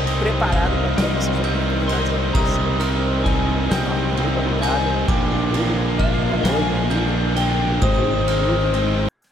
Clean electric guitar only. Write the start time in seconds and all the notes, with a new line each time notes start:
Already playing: G5
0.53 F5
0.97 D#5
1.88 C6
2.33 A#5
3.24 G#5
3.71 G5
4.62 G#5
5.07 G5
5.98 F5
6.43 G#5
7.03 G5
7.36 G5
7.82 C5